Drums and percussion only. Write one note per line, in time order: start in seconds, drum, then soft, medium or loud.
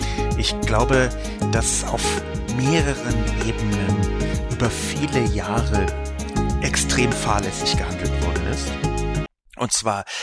0.01 cabasa medium
0.18 cabasa soft
0.31 kick loud
0.31 open hi-hat medium
0.31 cabasa soft
0.49 cabasa soft
0.63 cabasa medium
0.80 open hi-hat soft
0.80 high bongo medium
0.80 cabasa soft
0.93 cross-stick medium
0.93 open hi-hat medium
0.93 cabasa soft
1.10 open hi-hat soft
1.10 cabasa soft
1.24 high conga medium
1.24 cabasa medium
1.42 open hi-hat soft
1.42 high bongo medium
1.42 cabasa soft
1.55 kick loud
1.55 open hi-hat medium
1.55 cabasa soft
1.72 open hi-hat soft
1.72 high bongo soft
1.72 cabasa soft
1.87 cabasa medium
2.04 open hi-hat soft
2.04 high conga soft
2.04 cabasa soft
2.17 cross-stick loud
2.17 open hi-hat medium
2.17 cabasa soft
2.34 kick medium
2.34 open hi-hat soft
2.34 high conga medium
2.34 cabasa soft
2.48 high conga medium
2.48 cabasa medium
2.66 open hi-hat soft
2.66 cabasa soft
2.79 kick loud
2.79 open hi-hat medium
2.79 cabasa soft
2.97 cabasa soft
3.11 cabasa medium
3.27 open hi-hat soft
3.27 high bongo medium
3.27 cabasa soft
3.41 cross-stick loud
3.41 open hi-hat medium
3.41 cabasa soft
3.58 open hi-hat soft
3.58 cabasa soft
3.73 cabasa medium
3.89 open hi-hat soft
3.89 high bongo medium
3.89 cabasa soft
4.03 open hi-hat medium
4.03 cabasa soft
4.20 cross-stick soft
4.20 open hi-hat soft
4.20 low conga medium
4.20 cabasa soft
4.33 kick loud
4.33 high bongo medium
4.33 cabasa medium
4.51 open hi-hat soft
4.51 high bongo medium
4.51 cabasa soft
4.65 cross-stick loud
4.65 open hi-hat medium
4.65 high bongo medium
4.65 cabasa soft
4.82 open hi-hat soft
4.82 high conga medium
4.82 cabasa soft
4.96 cabasa medium
5.12 open hi-hat soft
5.12 high conga medium
5.12 cabasa soft
5.26 kick loud
5.26 open hi-hat medium
5.26 cabasa soft
5.44 cabasa soft
5.58 cabasa medium
5.74 open hi-hat soft
5.74 high bongo medium
5.74 cabasa soft
5.88 cross-stick medium
5.88 open hi-hat medium
5.88 cabasa soft
6.05 open hi-hat soft
6.05 cabasa soft
6.19 high conga medium
6.19 cabasa medium
6.36 open hi-hat soft
6.36 high bongo medium
6.36 cabasa soft
6.50 kick medium
6.50 open hi-hat medium
6.50 cabasa soft
6.67 open hi-hat soft
6.67 high bongo soft
6.67 cabasa soft
6.81 cabasa medium
6.98 open hi-hat soft
6.98 high conga soft
6.98 cabasa soft
7.11 cross-stick loud
7.11 open hi-hat medium
7.11 cabasa soft
7.29 kick medium
7.29 open hi-hat soft
7.29 high conga medium
7.29 cabasa soft
7.43 high conga medium
7.43 cabasa medium
7.60 open hi-hat soft
7.60 cabasa soft
7.73 kick loud
7.73 open hi-hat medium
7.73 cabasa soft
7.91 open hi-hat soft
7.91 cabasa soft
8.05 cabasa medium
8.22 open hi-hat soft
8.22 high bongo medium
8.22 cabasa soft
8.36 cross-stick loud
8.36 open hi-hat medium
8.36 cabasa soft
8.53 open hi-hat soft
8.53 cabasa soft
8.67 high conga medium
8.67 cabasa medium
8.84 open hi-hat soft
8.84 high bongo medium
8.84 low conga medium
8.84 cabasa soft
8.98 open hi-hat medium
8.98 cabasa soft
9.15 cross-stick soft
9.15 open hi-hat soft
9.15 low conga medium
9.15 cabasa soft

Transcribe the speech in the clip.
Ich glaube, dass auf mehreren Ebenen über viele Jahre extrem fahrlässig gehandelt worden ist. Und zwar